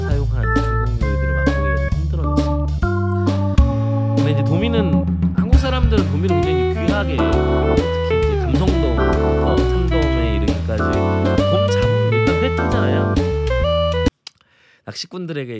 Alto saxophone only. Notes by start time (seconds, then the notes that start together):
6.30 F4
6.44 F#4
6.75 A3
6.90 C4
7.18 E4
7.34 F#4
7.63 A4
7.81 B4
8.11 A4
8.72 E4
8.99 G4
9.17 A4
9.46 F#4
9.91 E4
10.96 A4
11.25 C5
11.40 D5
11.69 B4
12.12 A4
13.19 A4
13.50 C5
13.64 D5
13.94 B4